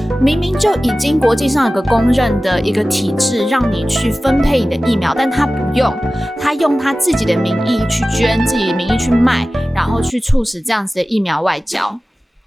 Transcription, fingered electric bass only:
0.10 0.61 G1 medium
0.75 0.85 E1 medium
0.87 1.56 D2 medium
1.85 2.37 G1 loud
2.51 2.60 A1 medium
2.62 3.31 G2 medium
3.61 4.12 A1 medium
4.26 4.36 F#1 medium
4.38 5.07 E2 medium
5.37 5.88 D2 medium
6.03 6.12 C2 medium
6.14 6.23 A1 medium
7.13 7.22 A1 loud
7.24 7.67 A2 medium
7.79 8.47 A1 medium
8.89 8.98 E1 loud
9.00 9.42 E2 medium
9.54 10.11 E1 medium

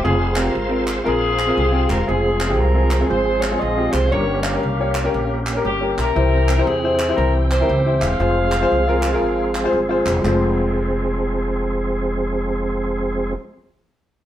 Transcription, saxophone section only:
0.05 0.90 C4 medium
0.05 0.37 F4 medium
0.05 0.35 G#4 loud
0.38 0.90 F4 medium
0.38 0.88 A#4 medium
1.07 2.05 C4 medium
1.07 2.05 F4 medium
1.07 1.86 G#4 loud
1.58 1.88 G4 medium
1.90 2.07 A#4 medium
2.08 3.06 C4 medium
2.08 2.59 F4 medium
2.08 2.59 G#4 medium
2.57 3.09 F4 medium
2.57 3.09 A#4 medium
3.08 4.08 F4 medium
3.08 4.08 G#4 medium
3.08 3.41 C5 loud
3.41 3.60 C#5 loud
3.59 3.92 D#5 loud
3.92 4.11 C5 loud
4.11 5.10 G4 medium
4.11 4.44 A#4 medium
4.11 4.44 C#5 loud
4.44 5.43 A#4 medium
4.44 5.43 C#5 medium
4.44 5.46 F5 medium
5.65 5.95 G4 medium
5.98 6.66 E4 medium
5.98 6.96 G4 medium
5.98 6.67 A#4 loud
6.67 7.65 C4 medium
6.67 7.17 E4 medium
6.67 7.18 G#4 loud
7.17 7.50 E4 medium
7.17 7.50 G4 medium
7.17 7.32 A#4 loud
7.51 8.16 E4 medium
7.51 8.17 G4 medium
7.51 7.99 C5 loud
8.01 9.69 G#4 medium
8.01 9.69 C5 medium
8.01 9.73 F5 loud

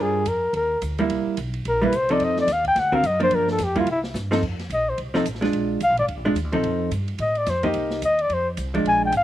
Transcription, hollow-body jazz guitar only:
0.00 0.23 G3 medium
0.00 0.24 D4 medium
0.00 0.24 F4 medium
0.00 0.24 A#4 medium
0.99 1.35 G3 medium
0.99 1.36 A#3 medium
0.99 1.36 E4 medium
1.82 1.91 G3 medium
1.82 1.92 A#3 medium
1.82 1.92 E4 medium
2.10 2.46 F3 medium
2.10 2.46 C4 medium
2.10 2.47 D#4 medium
2.10 2.47 A4 medium
2.92 3.02 D3 medium
2.92 3.02 C4 medium
2.92 3.02 F#4 medium
2.92 3.03 A#4 medium
3.20 3.56 F3 medium
3.20 3.57 A#3 medium
3.20 3.57 D4 medium
3.76 3.86 G3 medium
3.76 3.86 A#3 medium
3.76 3.86 E4 medium
4.31 4.41 F3 medium
4.31 4.41 C4 medium
4.31 4.41 D#4 medium
4.31 4.41 A4 medium
5.14 5.24 F3 medium
5.14 5.24 C4 medium
5.14 5.25 D#4 medium
5.14 5.25 A4 medium
5.41 5.78 G#3 medium
5.41 5.79 D4 medium
5.41 5.79 F4 medium
6.25 6.35 G#3 medium
6.25 6.35 D4 medium
6.25 6.36 F4 medium
6.52 6.89 F3 medium
6.52 6.90 C4 medium
6.52 6.90 D#4 medium
6.52 6.90 A4 medium
7.63 8.00 A#3 medium
7.63 8.00 D#4 medium
7.63 8.01 G4 medium
8.74 9.11 F3 medium
8.74 9.11 G#3 medium
8.74 9.11 D4 medium

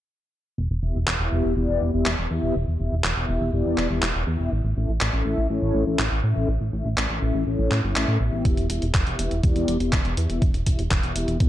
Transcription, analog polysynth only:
0.83 0.98 B3 medium
0.83 0.98 E4 medium
0.83 0.98 G4 medium
0.83 0.98 E5 medium
1.20 1.54 B3 medium
1.20 1.54 E4 medium
1.20 1.54 G4 medium
1.20 1.54 E5 medium
1.56 1.90 B3 medium
1.56 1.90 E4 medium
1.56 1.90 G4 medium
1.56 1.90 D5 loud
1.93 2.09 B3 medium
1.93 2.09 E4 medium
1.93 2.09 G4 medium
1.93 2.09 E5 medium
2.30 2.55 B3 medium
2.30 2.55 E4 medium
2.30 2.55 G4 medium
2.30 2.55 E5 medium
2.80 2.95 B3 medium
2.80 2.95 E4 medium
2.80 2.95 G4 medium
2.80 2.95 E5 medium
3.17 3.50 B3 medium
3.17 3.50 E4 medium
3.17 3.50 G4 medium
3.17 3.50 E5 medium
3.53 3.87 B3 medium
3.53 3.87 E4 medium
3.53 3.87 G4 medium
3.53 3.87 D5 loud
3.90 4.05 B3 medium
3.90 4.05 E4 medium
3.90 4.05 G4 medium
3.90 4.05 E5 loud
4.27 4.50 B3 medium
4.27 4.50 E4 medium
4.27 4.50 G4 medium
4.27 4.50 E5 medium
4.76 4.91 C#4 medium
4.76 4.92 E4 medium
4.76 4.91 A4 medium
4.76 4.91 E5 medium
5.13 5.47 C#4 medium
5.13 5.47 E4 medium
5.13 5.47 A4 medium
5.13 5.47 E5 medium
5.50 5.84 C#4 medium
5.50 5.84 E4 medium
5.50 5.84 A4 medium
5.50 5.84 C#5 loud
5.87 6.02 C#4 medium
5.87 6.02 E4 medium
5.87 6.02 A4 medium
5.87 6.02 E5 medium
6.24 6.48 C#4 medium
6.24 6.48 E4 medium
6.24 6.48 A4 medium
6.24 6.48 E5 medium
6.73 6.88 C#4 medium
6.73 6.88 E4 medium
6.73 6.88 A4 medium
6.73 6.88 E5 medium
7.10 7.44 C#4 medium
7.10 7.44 E4 medium
7.10 7.44 A4 medium
7.10 7.44 E5 medium
7.47 7.81 C#4 medium
7.47 7.81 E4 medium
7.47 7.81 A4 medium
7.47 7.81 C#5 loud
7.84 8.18 C#4 medium
7.84 8.18 E4 medium
7.84 8.18 A4 medium
7.84 8.18 E5 loud
8.20 8.67 B3 medium
8.20 8.67 E4 medium
8.20 8.67 G4 medium
8.20 8.67 E5 medium
8.70 8.85 B3 medium
8.70 8.85 E4 medium
8.70 8.85 G4 medium
8.70 8.85 E5 medium
9.07 9.41 B3 medium
9.07 9.41 E4 medium
9.07 9.41 G4 medium
9.07 9.41 E5 medium
9.44 9.77 B3 medium
9.44 9.77 E4 medium
9.44 9.77 G4 medium
9.44 9.77 D5 loud
9.80 9.96 B3 medium
9.80 9.96 E4 medium
9.80 9.96 G4 medium
9.80 9.96 E5 loud
10.17 10.42 B3 medium
10.17 10.42 E4 medium
10.17 10.42 G4 medium
10.17 10.42 E5 medium
10.66 10.82 B3 medium
10.66 10.82 E4 medium
10.66 10.82 G4 medium
10.66 10.82 E5 medium
11.03 11.37 B3 medium
11.03 11.37 E4 medium
11.03 11.37 G4 medium
11.03 11.37 E5 medium
11.40 11.49 B3 medium
11.40 11.49 E4 medium
11.40 11.49 G4 medium
11.40 11.49 D5 loud

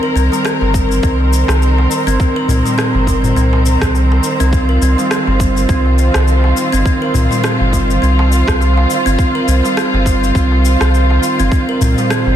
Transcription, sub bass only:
0.16 0.29 C2 loud
0.61 1.00 G1 medium
1.03 1.44 C2 medium
1.49 1.87 C2 loud
2.07 2.17 G1 medium
2.49 2.62 C2 medium
2.94 3.33 G1 medium
3.36 3.77 C2 medium
3.82 4.20 C2 loud
4.40 4.78 C2 medium
4.82 4.95 C2 loud
5.27 5.66 G1 medium
5.69 6.10 C2 medium
6.15 6.53 C2 loud
6.73 6.84 G1 medium
7.15 7.28 C2 loud
7.60 7.99 G1 medium
8.03 8.43 C2 medium
8.48 8.86 C2 loud
9.06 9.17 G1 medium
9.48 9.61 C2 loud
9.94 10.32 G1 medium
10.35 10.76 C2 medium
10.81 11.19 C2 loud
11.39 11.50 G1 medium
11.81 11.95 C2 loud
12.27 12.35 G1 medium

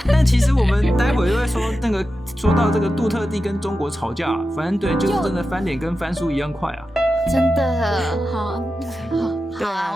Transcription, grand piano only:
0.83 2.44 F3 soft
0.87 2.46 A3 soft
0.87 2.47 B3 soft
0.95 2.49 D4 medium
2.45 4.82 G3 medium
2.45 4.88 G#3 soft
2.45 4.86 C4 soft
2.50 4.88 D4 medium
3.68 4.65 G4 soft
4.26 5.13 E4 soft
4.83 9.65 G3 soft
4.83 8.10 B3 soft
4.88 9.65 C4 soft
4.88 9.65 D4 medium
6.17 6.92 D5 medium
6.96 7.31 E5 medium
7.37 9.32 E5 medium
7.91 8.77 A4 soft
8.11 9.65 B3 soft
8.50 9.47 G4 soft
9.11 9.65 E4 soft

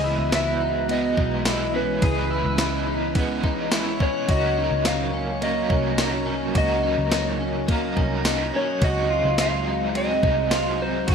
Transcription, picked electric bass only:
0.00 0.16 C#2 loud
0.18 1.14 C#2 medium
1.18 1.98 B1 loud
2.02 2.43 C#2 loud
2.45 3.44 C#2 loud
3.44 3.98 B1 loud
4.29 4.69 C#2 loud
4.71 5.66 C#2 medium
5.70 6.51 C2 medium
6.55 6.96 C#2 loud
6.98 7.93 C#2 medium
7.97 8.51 C2 loud
8.82 9.22 C#2 loud
9.24 10.19 C#2 medium
10.23 11.04 C2 medium
11.08 11.15 C#2 loud

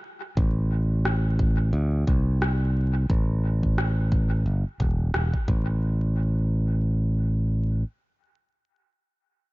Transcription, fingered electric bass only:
0.37 1.70 A1 medium
1.73 2.03 D2 medium
2.07 3.07 C2 medium
3.10 4.43 A1 medium
4.46 4.63 G1 medium
4.80 5.10 E1 medium
5.14 5.31 E1 medium
5.48 7.83 A1 medium

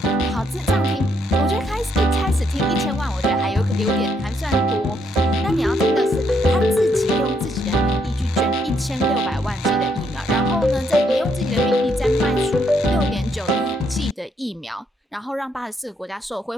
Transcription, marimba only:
5.49 5.56 E4 medium
5.64 5.79 G4 medium
5.81 5.97 A4 medium
5.97 6.30 G4 medium
6.29 6.44 B4 medium
6.45 6.52 B4 loud
6.61 6.76 A4 medium
6.77 6.84 A4 medium
6.94 7.53 G4 medium
10.62 10.94 C5 medium
10.93 11.00 D5 loud
11.09 11.53 C5 loud
11.57 11.64 B4 medium
11.72 12.05 B4 loud
12.04 12.34 A4 medium
12.36 12.53 G4 medium
12.54 12.61 B4 medium
12.68 12.98 D5 medium

